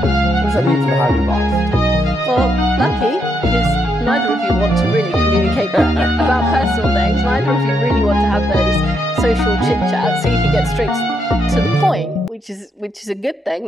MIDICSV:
0, 0, Header, 1, 4, 480
1, 0, Start_track
1, 0, Tempo, 425532
1, 34, Time_signature, 4, 2, 24, 8
1, 13850, End_track
2, 0, Start_track
2, 0, Title_t, "Violin section"
2, 0, Program_c, 0, 48
2, 33, Note_on_c, 0, 77, 114
2, 41, Note_on_c, 0, 89, 85
2, 372, Note_off_c, 0, 77, 0
2, 376, Note_off_c, 0, 89, 0
2, 390, Note_on_c, 0, 78, 82
2, 399, Note_on_c, 0, 90, 65
2, 501, Note_off_c, 0, 78, 0
2, 506, Note_off_c, 0, 90, 0
2, 513, Note_on_c, 0, 80, 87
2, 522, Note_on_c, 0, 68, 72
2, 731, Note_off_c, 0, 80, 0
2, 736, Note_off_c, 0, 68, 0
2, 748, Note_on_c, 0, 82, 82
2, 757, Note_on_c, 0, 70, 65
2, 1427, Note_off_c, 0, 82, 0
2, 1432, Note_off_c, 0, 70, 0
2, 1477, Note_on_c, 0, 80, 90
2, 1486, Note_on_c, 0, 68, 74
2, 1694, Note_off_c, 0, 80, 0
2, 1699, Note_off_c, 0, 68, 0
2, 1714, Note_on_c, 0, 80, 83
2, 1723, Note_on_c, 0, 68, 72
2, 1932, Note_off_c, 0, 80, 0
2, 1937, Note_off_c, 0, 68, 0
2, 1961, Note_on_c, 0, 75, 119
2, 1970, Note_on_c, 0, 87, 83
2, 2296, Note_off_c, 0, 75, 0
2, 2301, Note_off_c, 0, 87, 0
2, 2315, Note_on_c, 0, 77, 77
2, 2324, Note_on_c, 0, 89, 60
2, 2424, Note_off_c, 0, 77, 0
2, 2428, Note_off_c, 0, 89, 0
2, 2431, Note_on_c, 0, 75, 95
2, 2440, Note_on_c, 0, 87, 72
2, 2651, Note_off_c, 0, 75, 0
2, 2656, Note_off_c, 0, 87, 0
2, 2676, Note_on_c, 0, 77, 85
2, 2685, Note_on_c, 0, 89, 61
2, 2893, Note_off_c, 0, 77, 0
2, 2898, Note_off_c, 0, 89, 0
2, 2917, Note_on_c, 0, 78, 97
2, 2926, Note_on_c, 0, 90, 80
2, 3134, Note_off_c, 0, 78, 0
2, 3139, Note_off_c, 0, 90, 0
2, 3152, Note_on_c, 0, 80, 90
2, 3161, Note_on_c, 0, 68, 70
2, 3371, Note_off_c, 0, 80, 0
2, 3376, Note_off_c, 0, 68, 0
2, 3392, Note_on_c, 0, 80, 84
2, 3401, Note_on_c, 0, 68, 64
2, 3611, Note_off_c, 0, 80, 0
2, 3616, Note_off_c, 0, 68, 0
2, 3638, Note_on_c, 0, 78, 85
2, 3647, Note_on_c, 0, 90, 67
2, 3854, Note_off_c, 0, 78, 0
2, 3859, Note_off_c, 0, 90, 0
2, 3875, Note_on_c, 0, 77, 115
2, 3884, Note_on_c, 0, 89, 88
2, 4213, Note_off_c, 0, 77, 0
2, 4218, Note_off_c, 0, 89, 0
2, 4233, Note_on_c, 0, 78, 82
2, 4243, Note_on_c, 0, 90, 66
2, 4343, Note_off_c, 0, 78, 0
2, 4348, Note_off_c, 0, 90, 0
2, 4354, Note_on_c, 0, 80, 70
2, 4363, Note_on_c, 0, 68, 66
2, 4572, Note_off_c, 0, 80, 0
2, 4577, Note_off_c, 0, 68, 0
2, 4594, Note_on_c, 0, 78, 97
2, 4603, Note_on_c, 0, 90, 64
2, 4932, Note_off_c, 0, 78, 0
2, 4937, Note_off_c, 0, 90, 0
2, 4952, Note_on_c, 0, 77, 80
2, 4961, Note_on_c, 0, 89, 64
2, 5171, Note_off_c, 0, 77, 0
2, 5176, Note_off_c, 0, 89, 0
2, 5191, Note_on_c, 0, 75, 84
2, 5200, Note_on_c, 0, 87, 60
2, 5302, Note_off_c, 0, 75, 0
2, 5306, Note_off_c, 0, 87, 0
2, 5314, Note_on_c, 0, 74, 85
2, 5322, Note_on_c, 0, 86, 71
2, 5765, Note_off_c, 0, 74, 0
2, 5770, Note_off_c, 0, 86, 0
2, 5791, Note_on_c, 0, 75, 114
2, 5800, Note_on_c, 0, 87, 87
2, 6131, Note_off_c, 0, 75, 0
2, 6136, Note_off_c, 0, 87, 0
2, 6151, Note_on_c, 0, 77, 88
2, 6160, Note_on_c, 0, 89, 66
2, 6261, Note_off_c, 0, 77, 0
2, 6266, Note_off_c, 0, 89, 0
2, 6275, Note_on_c, 0, 75, 77
2, 6284, Note_on_c, 0, 87, 55
2, 6493, Note_off_c, 0, 75, 0
2, 6497, Note_off_c, 0, 87, 0
2, 6510, Note_on_c, 0, 77, 85
2, 6518, Note_on_c, 0, 89, 71
2, 6730, Note_off_c, 0, 77, 0
2, 6735, Note_off_c, 0, 89, 0
2, 6753, Note_on_c, 0, 78, 90
2, 6762, Note_on_c, 0, 90, 72
2, 6972, Note_off_c, 0, 78, 0
2, 6977, Note_off_c, 0, 90, 0
2, 6993, Note_on_c, 0, 80, 81
2, 7003, Note_on_c, 0, 68, 64
2, 7212, Note_off_c, 0, 80, 0
2, 7217, Note_off_c, 0, 68, 0
2, 7234, Note_on_c, 0, 80, 91
2, 7243, Note_on_c, 0, 68, 64
2, 7452, Note_off_c, 0, 80, 0
2, 7457, Note_off_c, 0, 68, 0
2, 7474, Note_on_c, 0, 78, 81
2, 7483, Note_on_c, 0, 90, 63
2, 7692, Note_off_c, 0, 78, 0
2, 7697, Note_off_c, 0, 90, 0
2, 7713, Note_on_c, 0, 77, 114
2, 7722, Note_on_c, 0, 89, 86
2, 8052, Note_off_c, 0, 77, 0
2, 8057, Note_off_c, 0, 89, 0
2, 8072, Note_on_c, 0, 78, 85
2, 8080, Note_on_c, 0, 90, 66
2, 8182, Note_off_c, 0, 78, 0
2, 8186, Note_off_c, 0, 90, 0
2, 8193, Note_on_c, 0, 80, 85
2, 8202, Note_on_c, 0, 68, 73
2, 8411, Note_off_c, 0, 80, 0
2, 8417, Note_off_c, 0, 68, 0
2, 8428, Note_on_c, 0, 82, 85
2, 8437, Note_on_c, 0, 70, 68
2, 9108, Note_off_c, 0, 82, 0
2, 9113, Note_off_c, 0, 70, 0
2, 9158, Note_on_c, 0, 80, 89
2, 9167, Note_on_c, 0, 68, 72
2, 9374, Note_off_c, 0, 80, 0
2, 9379, Note_off_c, 0, 68, 0
2, 9395, Note_on_c, 0, 80, 83
2, 9404, Note_on_c, 0, 68, 71
2, 9612, Note_off_c, 0, 80, 0
2, 9618, Note_off_c, 0, 68, 0
2, 9641, Note_on_c, 0, 75, 116
2, 9649, Note_on_c, 0, 87, 84
2, 9976, Note_off_c, 0, 75, 0
2, 9980, Note_off_c, 0, 87, 0
2, 9995, Note_on_c, 0, 77, 79
2, 10004, Note_on_c, 0, 89, 58
2, 10104, Note_off_c, 0, 77, 0
2, 10109, Note_off_c, 0, 89, 0
2, 10113, Note_on_c, 0, 75, 94
2, 10122, Note_on_c, 0, 87, 73
2, 10332, Note_off_c, 0, 75, 0
2, 10337, Note_off_c, 0, 87, 0
2, 10358, Note_on_c, 0, 77, 86
2, 10366, Note_on_c, 0, 89, 60
2, 10574, Note_off_c, 0, 77, 0
2, 10579, Note_off_c, 0, 89, 0
2, 10598, Note_on_c, 0, 78, 97
2, 10607, Note_on_c, 0, 90, 76
2, 10814, Note_off_c, 0, 78, 0
2, 10819, Note_off_c, 0, 90, 0
2, 10833, Note_on_c, 0, 80, 88
2, 10842, Note_on_c, 0, 68, 72
2, 11052, Note_off_c, 0, 80, 0
2, 11057, Note_off_c, 0, 68, 0
2, 11072, Note_on_c, 0, 80, 85
2, 11081, Note_on_c, 0, 68, 68
2, 11291, Note_off_c, 0, 80, 0
2, 11296, Note_off_c, 0, 68, 0
2, 11318, Note_on_c, 0, 78, 84
2, 11327, Note_on_c, 0, 90, 65
2, 11535, Note_off_c, 0, 78, 0
2, 11539, Note_off_c, 0, 90, 0
2, 11555, Note_on_c, 0, 77, 112
2, 11563, Note_on_c, 0, 89, 88
2, 11893, Note_off_c, 0, 77, 0
2, 11897, Note_off_c, 0, 89, 0
2, 11915, Note_on_c, 0, 78, 81
2, 11923, Note_on_c, 0, 90, 64
2, 12024, Note_off_c, 0, 78, 0
2, 12028, Note_off_c, 0, 90, 0
2, 12035, Note_on_c, 0, 80, 70
2, 12044, Note_on_c, 0, 68, 65
2, 12253, Note_off_c, 0, 80, 0
2, 12257, Note_off_c, 0, 68, 0
2, 12274, Note_on_c, 0, 78, 96
2, 12283, Note_on_c, 0, 90, 65
2, 12612, Note_off_c, 0, 78, 0
2, 12617, Note_off_c, 0, 90, 0
2, 12632, Note_on_c, 0, 77, 80
2, 12641, Note_on_c, 0, 89, 63
2, 12851, Note_off_c, 0, 77, 0
2, 12856, Note_off_c, 0, 89, 0
2, 12872, Note_on_c, 0, 75, 80
2, 12881, Note_on_c, 0, 87, 59
2, 12982, Note_off_c, 0, 75, 0
2, 12987, Note_off_c, 0, 87, 0
2, 12996, Note_on_c, 0, 74, 87
2, 13004, Note_on_c, 0, 86, 70
2, 13446, Note_off_c, 0, 74, 0
2, 13450, Note_off_c, 0, 86, 0
2, 13474, Note_on_c, 0, 75, 107
2, 13483, Note_on_c, 0, 87, 82
2, 13812, Note_off_c, 0, 75, 0
2, 13817, Note_off_c, 0, 87, 0
2, 13850, End_track
3, 0, Start_track
3, 0, Title_t, "Synth pluck"
3, 0, Program_c, 1, 84
3, 33, Note_on_c, 1, 49, 86
3, 272, Note_on_c, 1, 53, 82
3, 756, Note_on_c, 1, 61, 91
3, 994, Note_on_c, 1, 73, 93
3, 1220, Note_off_c, 1, 61, 0
3, 1234, Note_off_c, 1, 49, 0
3, 1234, Note_on_c, 1, 61, 81
3, 1473, Note_off_c, 1, 53, 0
3, 1474, Note_on_c, 1, 56, 94
3, 1718, Note_on_c, 1, 53, 76
3, 1954, Note_off_c, 1, 56, 0
3, 1954, Note_off_c, 1, 61, 0
3, 1954, Note_off_c, 1, 73, 0
3, 1956, Note_off_c, 1, 53, 0
3, 1959, Note_on_c, 1, 47, 95
3, 2195, Note_on_c, 1, 51, 81
3, 2674, Note_on_c, 1, 59, 96
3, 2914, Note_on_c, 1, 63, 84
3, 3141, Note_off_c, 1, 59, 0
3, 3155, Note_on_c, 1, 59, 89
3, 3157, Note_off_c, 1, 47, 0
3, 3392, Note_on_c, 1, 54, 97
3, 3394, Note_off_c, 1, 51, 0
3, 3636, Note_on_c, 1, 51, 73
3, 3873, Note_off_c, 1, 54, 0
3, 3874, Note_off_c, 1, 59, 0
3, 3874, Note_off_c, 1, 63, 0
3, 3875, Note_off_c, 1, 51, 0
3, 3876, Note_on_c, 1, 46, 98
3, 4115, Note_on_c, 1, 50, 79
3, 4591, Note_on_c, 1, 58, 102
3, 4833, Note_on_c, 1, 62, 79
3, 5059, Note_off_c, 1, 58, 0
3, 5073, Note_on_c, 1, 58, 83
3, 5075, Note_off_c, 1, 46, 0
3, 5314, Note_off_c, 1, 50, 0
3, 5318, Note_on_c, 1, 53, 98
3, 5555, Note_on_c, 1, 50, 74
3, 5793, Note_off_c, 1, 58, 0
3, 5793, Note_on_c, 1, 51, 92
3, 5794, Note_off_c, 1, 62, 0
3, 5795, Note_off_c, 1, 50, 0
3, 5796, Note_off_c, 1, 53, 0
3, 6031, Note_on_c, 1, 54, 75
3, 6514, Note_on_c, 1, 63, 101
3, 6759, Note_on_c, 1, 75, 90
3, 6979, Note_off_c, 1, 63, 0
3, 6992, Note_on_c, 1, 63, 84
3, 6993, Note_off_c, 1, 51, 0
3, 7232, Note_off_c, 1, 54, 0
3, 7235, Note_on_c, 1, 58, 96
3, 7476, Note_on_c, 1, 54, 77
3, 7713, Note_off_c, 1, 63, 0
3, 7714, Note_off_c, 1, 58, 0
3, 7715, Note_off_c, 1, 54, 0
3, 7715, Note_on_c, 1, 49, 85
3, 7716, Note_off_c, 1, 75, 0
3, 7951, Note_on_c, 1, 53, 81
3, 8435, Note_on_c, 1, 61, 94
3, 8673, Note_on_c, 1, 73, 93
3, 8899, Note_off_c, 1, 61, 0
3, 8913, Note_on_c, 1, 61, 81
3, 8914, Note_off_c, 1, 49, 0
3, 9152, Note_on_c, 1, 56, 93
3, 9153, Note_off_c, 1, 53, 0
3, 9397, Note_on_c, 1, 53, 78
3, 9633, Note_off_c, 1, 56, 0
3, 9633, Note_off_c, 1, 61, 0
3, 9633, Note_off_c, 1, 73, 0
3, 9635, Note_off_c, 1, 53, 0
3, 9638, Note_on_c, 1, 47, 96
3, 9874, Note_on_c, 1, 51, 77
3, 10353, Note_on_c, 1, 59, 91
3, 10593, Note_on_c, 1, 63, 90
3, 10821, Note_off_c, 1, 59, 0
3, 10834, Note_on_c, 1, 59, 94
3, 10836, Note_off_c, 1, 47, 0
3, 11072, Note_on_c, 1, 54, 97
3, 11074, Note_off_c, 1, 51, 0
3, 11315, Note_on_c, 1, 51, 72
3, 11553, Note_off_c, 1, 54, 0
3, 11554, Note_off_c, 1, 59, 0
3, 11554, Note_off_c, 1, 63, 0
3, 11555, Note_off_c, 1, 51, 0
3, 11556, Note_on_c, 1, 46, 101
3, 11795, Note_on_c, 1, 50, 77
3, 12271, Note_on_c, 1, 58, 98
3, 12513, Note_on_c, 1, 62, 81
3, 12739, Note_off_c, 1, 58, 0
3, 12752, Note_on_c, 1, 58, 83
3, 12755, Note_off_c, 1, 46, 0
3, 12994, Note_off_c, 1, 50, 0
3, 12997, Note_on_c, 1, 53, 94
3, 13234, Note_on_c, 1, 50, 77
3, 13473, Note_off_c, 1, 58, 0
3, 13473, Note_on_c, 1, 51, 90
3, 13474, Note_off_c, 1, 50, 0
3, 13474, Note_off_c, 1, 62, 0
3, 13476, Note_off_c, 1, 53, 0
3, 13711, Note_on_c, 1, 54, 75
3, 13850, Note_off_c, 1, 51, 0
3, 13850, Note_off_c, 1, 54, 0
3, 13850, End_track
4, 0, Start_track
4, 0, Title_t, "808-style bass"
4, 0, Program_c, 2, 38
4, 34, Note_on_c, 2, 37, 112
4, 633, Note_on_c, 2, 49, 106
4, 650, Note_off_c, 2, 37, 0
4, 1203, Note_off_c, 2, 49, 0
4, 1233, Note_on_c, 2, 37, 104
4, 1925, Note_off_c, 2, 37, 0
4, 1953, Note_on_c, 2, 35, 120
4, 2414, Note_off_c, 2, 35, 0
4, 2674, Note_on_c, 2, 35, 112
4, 3154, Note_on_c, 2, 51, 99
4, 3171, Note_off_c, 2, 35, 0
4, 3274, Note_on_c, 2, 35, 97
4, 3290, Note_off_c, 2, 51, 0
4, 3388, Note_off_c, 2, 35, 0
4, 3873, Note_on_c, 2, 34, 112
4, 4354, Note_on_c, 2, 32, 103
4, 4371, Note_off_c, 2, 34, 0
4, 4582, Note_off_c, 2, 32, 0
4, 5073, Note_on_c, 2, 34, 105
4, 5435, Note_on_c, 2, 46, 101
4, 5452, Note_off_c, 2, 34, 0
4, 5548, Note_off_c, 2, 46, 0
4, 5794, Note_on_c, 2, 39, 114
4, 6255, Note_off_c, 2, 39, 0
4, 6515, Note_on_c, 2, 39, 110
4, 7475, Note_on_c, 2, 37, 102
4, 7492, Note_off_c, 2, 39, 0
4, 7594, Note_on_c, 2, 39, 101
4, 7611, Note_off_c, 2, 37, 0
4, 7708, Note_off_c, 2, 39, 0
4, 7715, Note_on_c, 2, 37, 116
4, 8315, Note_on_c, 2, 49, 99
4, 8332, Note_off_c, 2, 37, 0
4, 8884, Note_off_c, 2, 49, 0
4, 8914, Note_on_c, 2, 37, 103
4, 9605, Note_off_c, 2, 37, 0
4, 9635, Note_on_c, 2, 35, 117
4, 10095, Note_off_c, 2, 35, 0
4, 10354, Note_on_c, 2, 35, 114
4, 10834, Note_on_c, 2, 51, 100
4, 10851, Note_off_c, 2, 35, 0
4, 10954, Note_on_c, 2, 35, 93
4, 10971, Note_off_c, 2, 51, 0
4, 11068, Note_off_c, 2, 35, 0
4, 11553, Note_on_c, 2, 34, 112
4, 12034, Note_on_c, 2, 32, 103
4, 12051, Note_off_c, 2, 34, 0
4, 12262, Note_off_c, 2, 32, 0
4, 12754, Note_on_c, 2, 34, 111
4, 13114, Note_on_c, 2, 46, 101
4, 13131, Note_off_c, 2, 34, 0
4, 13228, Note_off_c, 2, 46, 0
4, 13850, End_track
0, 0, End_of_file